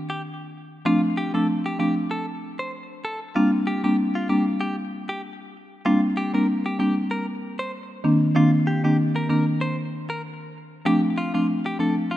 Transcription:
0.10 0.21 G4 medium
0.85 1.30 F3 medium
0.85 1.30 A3 medium
0.85 1.30 C4 medium
0.85 1.30 D4 loud
0.85 1.00 F4 loud
1.17 1.32 G4 medium
1.34 1.76 F3 medium
1.34 1.76 A3 medium
1.34 1.76 C4 medium
1.34 1.76 D4 medium
1.34 1.46 A4 medium
1.66 1.78 G4 medium
1.79 2.08 F3 medium
1.79 2.08 A3 medium
1.79 2.08 C4 medium
1.79 2.08 D4 medium
1.79 1.94 G4 medium
2.11 2.25 A4 medium
2.59 2.71 C5 medium
3.05 3.19 A4 medium
3.35 3.80 G3 medium
3.35 3.80 A#3 medium
3.35 3.80 C4 medium
3.35 3.80 D4 loud
3.35 3.50 F4 loud
3.67 3.82 G4 medium
3.84 4.26 G3 medium
3.84 4.26 A#3 medium
3.84 4.26 C4 medium
3.84 4.26 D4 medium
3.84 3.96 G4 medium
4.15 4.27 F4 medium
4.29 4.58 G3 medium
4.29 4.58 A#3 medium
4.29 4.58 C4 medium
4.29 4.58 D4 medium
4.29 4.44 G4 medium
4.61 4.75 G4 medium
5.09 5.21 G4 medium
5.85 6.30 G3 loud
5.85 6.30 A#3 medium
5.85 6.30 C4 medium
5.85 6.30 D4 loud
5.85 6.00 F4 loud
6.17 6.32 G4 medium
6.34 6.76 G3 medium
6.34 6.76 A#3 medium
6.34 6.76 C4 medium
6.34 6.76 D4 medium
6.34 6.46 A#4 medium
6.66 6.78 G4 medium
6.79 7.08 G3 medium
6.79 7.08 A#3 medium
6.79 7.08 C4 medium
6.79 7.08 D4 medium
6.79 6.94 G4 medium
7.11 7.25 A#4 medium
7.59 7.71 C5 medium
8.04 8.33 D#3 loud
8.04 8.33 A#3 medium
8.04 8.33 C4 medium
8.04 8.33 D4 loud
8.35 8.80 D#3 loud
8.35 8.80 A#3 medium
8.35 8.80 C4 medium
8.35 8.80 D4 loud
8.35 8.50 F4 loud
8.67 8.82 G4 medium
8.84 9.26 D#3 medium
8.84 9.26 A#3 medium
8.84 9.26 C4 medium
8.84 9.26 D4 medium
8.84 8.96 G4 medium
9.16 9.28 A#4 medium
9.29 9.58 D#3 medium
9.29 9.58 A#3 medium
9.29 9.58 C4 medium
9.29 9.58 D4 medium
9.29 9.44 A#4 medium
9.61 9.76 C5 medium
10.10 10.21 A#4 medium
10.85 11.30 F3 medium
10.85 11.30 A3 medium
10.85 11.30 C4 medium
10.85 11.30 D4 loud
10.85 11.01 G4 loud
11.18 11.32 F4 medium
11.34 11.76 F3 medium
11.34 11.76 A3 medium
11.34 11.76 C4 medium
11.34 11.76 D4 medium
11.34 11.46 F4 medium
11.66 11.78 G4 medium
11.79 12.08 F3 medium
11.79 12.08 A3 medium
11.79 12.08 C4 medium
11.79 12.08 D4 medium
11.79 11.94 A4 medium
12.11 12.16 F4 medium

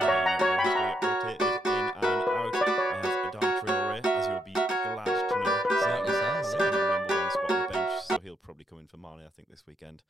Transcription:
0.01 0.24 F#4 medium
0.01 0.24 A#4 medium
0.01 0.25 E5 medium
0.08 0.26 C#5 loud
0.08 0.24 A#5 medium
0.26 0.42 F#5 medium
0.26 0.40 A#5 loud
0.39 0.54 F#4 medium
0.39 0.54 A#4 medium
0.39 0.55 C#5 medium
0.39 0.59 C#5 loud
0.39 0.58 A#5 medium
0.58 0.75 G5 medium
0.58 0.75 B5 medium
0.64 0.87 F#4 medium
0.64 0.88 A#4 medium
0.64 0.88 E5 medium
0.75 1.12 F#5 medium
0.75 1.12 A#5 medium
1.02 1.27 F#4 medium
1.02 1.27 A#4 medium
1.02 1.28 C#5 medium
1.40 1.55 F#4 medium
1.40 1.55 B4 medium
1.40 1.55 D5 medium
1.65 1.88 F#4 medium
1.65 1.89 B4 medium
1.65 1.89 D5 medium
2.02 2.33 F#4 medium
2.02 2.26 A#4 medium
2.02 2.34 B4 medium
2.02 2.34 E5 medium
2.27 2.62 B4 medium
2.53 2.61 F#4 medium
2.53 2.62 B4 medium
2.53 2.62 C#5 medium
2.61 2.79 D5 loud
2.66 2.89 F#4 medium
2.66 2.90 B4 medium
2.66 2.90 D5 medium
2.78 4.01 C#5 medium
3.03 3.27 F#4 medium
3.03 3.27 B4 medium
3.03 3.28 C#5 medium
3.42 3.57 F#4 medium
3.42 3.57 A#4 medium
3.42 3.58 C#5 medium
3.67 3.91 F#4 medium
3.67 3.91 A#4 medium
3.67 3.91 C#5 medium
4.04 4.36 F#4 medium
4.04 4.36 A#4 medium
4.04 4.36 E5 loud
4.55 4.64 F#4 medium
4.55 4.64 A#4 medium
4.55 4.65 E5 medium
4.69 4.92 F#4 medium
4.69 4.92 A#4 medium
4.69 4.93 C#5 medium
5.06 5.29 F#4 medium
5.06 5.33 A#4 medium
5.06 5.30 A#4 medium
5.06 5.31 C#5 medium
5.31 5.64 B4 medium
5.45 5.60 G4 medium
5.45 5.60 B4 medium
5.45 5.61 D5 medium
5.65 5.83 B4 medium
5.70 5.93 G4 medium
5.70 5.94 B4 medium
5.70 5.94 E5 medium
5.82 5.88 D5 medium
5.90 5.97 D5 medium
5.99 6.04 D5 medium
6.05 6.39 G4 medium
6.05 6.39 B4 medium
6.05 6.12 D5 medium
6.09 6.40 D5 medium
6.09 6.20 D5 medium
6.21 6.27 D5 medium
6.28 6.34 D5 medium
6.35 6.43 D5 medium
6.44 6.51 D5 medium
6.53 6.58 D5 medium
6.59 6.67 G4 medium
6.59 6.68 B4 medium
6.59 6.65 D5 medium
6.59 6.68 D5 medium
6.67 6.74 D5 medium
6.72 6.95 G4 medium
6.72 6.95 B4 medium
6.72 6.96 D5 medium
6.72 6.81 D5 medium
6.82 6.88 D5 medium
6.89 6.97 D5 medium
7.09 7.32 G4 medium
7.09 7.33 B4 medium
7.09 7.34 C#5 medium
7.35 8.16 C#5 medium
7.49 7.63 F#4 medium
7.49 7.64 A#4 medium
7.49 7.64 C#5 medium
7.73 7.96 F#4 medium
7.73 7.97 A#4 medium
7.73 7.97 E5 medium
8.10 8.16 F#4 medium
8.10 8.16 A#4 medium
8.10 8.16 E5 medium

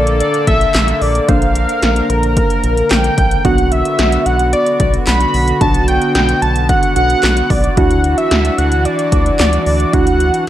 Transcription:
0.00 0.22 A#1 loud
0.00 3.41 D3 medium
0.00 1.25 A#3 medium
0.00 3.41 A#3 medium
0.00 1.25 D4 medium
0.00 1.25 A4 medium
0.00 1.26 A4 medium
0.00 0.20 D5 loud
0.07 closed hi-hat medium
0.20 0.46 D5 loud
0.20 closed hi-hat medium
0.34 closed hi-hat medium
0.47 0.66 A#1 loud
0.47 1.03 E5 loud
0.47 kick loud
0.47 closed hi-hat medium
0.61 closed hi-hat medium
0.74 0.93 A#1 loud
0.74 snare loud
0.74 clap medium
0.74 closed hi-hat medium
0.88 closed hi-hat medium
1.01 1.20 A#1 loud
1.01 1.30 D5 loud
1.01 open hi-hat medium
1.15 closed hi-hat medium
1.29 1.66 A#1 loud
1.29 3.41 A#3 medium
1.29 3.41 D4 medium
1.29 3.43 A#4 medium
1.29 3.41 C5 medium
1.29 2.11 F5 loud
1.29 kick loud
1.29 closed hi-hat medium
1.42 closed hi-hat medium
1.55 closed hi-hat medium
1.69 closed hi-hat medium
1.83 2.01 A#1 medium
1.83 snare loud
1.83 closed hi-hat medium
1.96 closed hi-hat medium
2.10 2.38 A#1 medium
2.10 2.90 A#4 loud
2.10 closed hi-hat medium
2.23 closed hi-hat medium
2.37 kick loud
2.37 closed hi-hat medium
2.50 closed hi-hat medium
2.64 2.83 A#1 loud
2.64 closed hi-hat medium
2.77 closed hi-hat medium
2.91 3.10 A#1 loud
2.91 3.46 G5 loud
2.91 snare loud
2.91 clap medium
2.91 closed hi-hat medium
3.04 closed hi-hat medium
3.18 3.37 A#1 loud
3.18 kick loud
3.18 closed hi-hat medium
3.31 closed hi-hat medium
3.45 3.83 B1 loud
3.45 7.73 D3 medium
3.45 5.57 B3 medium
3.45 7.73 B3 medium
3.45 5.57 D4 medium
3.45 5.57 F#4 medium
3.45 7.73 F#4 medium
3.45 3.73 F#5 loud
3.45 kick loud
3.45 closed hi-hat medium
3.58 closed hi-hat medium
3.72 4.27 E5 loud
3.72 closed hi-hat medium
3.85 closed hi-hat medium
3.99 4.18 B1 loud
3.99 snare loud
3.99 closed hi-hat medium
4.12 closed hi-hat medium
4.26 4.54 B1 medium
4.26 4.52 F#5 loud
4.26 closed hi-hat medium
4.39 closed hi-hat medium
4.53 4.78 D5 loud
4.53 closed hi-hat medium
4.66 closed hi-hat medium
4.80 4.99 B1 loud
4.80 4.92 D5 loud
4.80 kick loud
4.80 closed hi-hat medium
4.94 closed hi-hat medium
5.07 5.26 B1 loud
5.07 5.57 B5 loud
5.07 snare loud
5.07 clap medium
5.07 closed hi-hat medium
5.21 closed hi-hat medium
5.34 5.53 B1 loud
5.34 open hi-hat medium
5.48 closed hi-hat medium
5.61 5.99 B1 loud
5.61 6.93 B3 medium
5.61 6.93 D4 medium
5.61 6.93 F#4 medium
5.61 5.86 A5 loud
5.61 kick loud
5.61 closed hi-hat medium
5.74 closed hi-hat medium
5.88 6.13 G5 loud
5.88 closed hi-hat medium
6.02 closed hi-hat medium
6.15 6.34 B1 loud
6.15 6.40 G5 loud
6.15 snare loud
6.15 closed hi-hat medium
6.29 closed hi-hat medium
6.42 6.70 B1 loud
6.42 6.67 A5 loud
6.42 closed hi-hat medium
6.56 closed hi-hat medium
6.69 6.94 F#5 loud
6.69 kick loud
6.69 closed hi-hat medium
6.83 closed hi-hat medium
6.96 7.15 B1 loud
6.96 7.77 B3 soft
6.96 7.76 D4 soft
6.96 7.76 F#4 medium
6.96 7.52 F#5 loud
6.96 closed hi-hat medium
7.10 closed hi-hat medium
7.23 7.42 B1 loud
7.23 snare loud
7.23 clap medium
7.23 closed hi-hat medium
7.37 closed hi-hat medium
7.50 7.69 B1 loud
7.50 7.79 D5 loud
7.50 kick loud
7.50 open hi-hat medium
7.64 closed hi-hat medium
7.77 8.15 D2 loud
7.77 10.50 E3 medium
7.77 10.50 D4 medium
7.77 9.89 D4 medium
7.77 9.89 E4 medium
7.77 10.50 F#4 medium
7.77 9.89 F#4 medium
7.77 8.17 F#5 loud
7.77 kick loud
7.77 closed hi-hat medium
7.91 closed hi-hat medium
8.04 closed hi-hat medium
8.18 8.60 E5 loud
8.18 closed hi-hat medium
8.31 8.50 D2 loud
8.31 snare loud
8.31 closed hi-hat medium
8.45 closed hi-hat medium
8.58 8.87 D2 loud
8.58 8.87 F#5 loud
8.58 closed hi-hat medium
8.72 closed hi-hat medium
8.85 9.39 D5 loud
8.85 closed hi-hat medium
8.99 closed hi-hat medium
9.12 9.31 D2 loud
9.12 kick loud
9.12 closed hi-hat medium
9.26 closed hi-hat medium
9.39 9.58 D2 loud
9.39 9.64 D5 loud
9.39 snare loud
9.39 clap medium
9.39 closed hi-hat medium
9.53 closed hi-hat medium
9.66 9.85 D2 loud
9.66 9.95 D5 medium
9.66 open hi-hat medium
9.80 closed hi-hat medium
9.93 10.31 D2 loud
9.93 10.50 D4 medium
9.93 10.50 E4 medium
9.93 10.50 F#4 medium
9.93 10.49 F#5 loud
9.93 kick loud
9.93 closed hi-hat medium
10.07 closed hi-hat medium
10.20 closed hi-hat medium
10.34 closed hi-hat medium

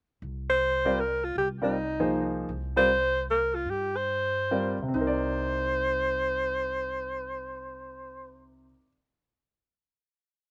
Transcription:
0.22 1.32 C2 medium
0.49 1.01 C5 medium
0.85 0.97 G3 medium
0.85 0.97 C4 medium
0.85 0.97 F4 medium
0.85 0.97 A#4 medium
0.85 0.97 D5 medium
1.00 1.26 A#4 medium
1.24 1.37 F4 medium
1.35 2.46 C2 medium
1.35 1.49 G4 medium
1.62 1.73 G3 medium
1.62 1.74 C4 medium
1.62 2.35 D#4 medium
1.62 1.73 F4 medium
1.62 1.74 A#4 medium
1.62 1.74 D5 medium
2.00 2.48 F3 medium
2.00 2.48 A#3 medium
2.00 2.48 D#4 medium
2.00 2.48 G#4 medium
2.00 2.48 C5 medium
2.49 3.62 C2 medium
2.76 2.88 G3 medium
2.76 2.88 C4 medium
2.76 2.88 F4 medium
2.76 2.88 A#4 medium
2.76 3.25 C5 loud
2.76 2.88 D5 medium
3.31 3.56 A#4 medium
3.55 3.72 F4 medium
3.66 4.73 G2 medium
3.70 3.98 G4 medium
3.96 4.79 C5 medium
4.51 4.76 G3 medium
4.51 4.76 C4 soft
4.51 4.76 F4 soft
4.51 4.76 A#4 medium
4.51 4.76 D5 medium
4.78 4.92 D2 medium
4.82 8.64 C3 medium
4.88 8.70 C4 medium
4.94 8.72 C2 medium
4.94 8.77 D#4 medium
4.94 8.39 C5 medium
5.01 8.83 A#4 medium
5.07 8.89 D5 medium

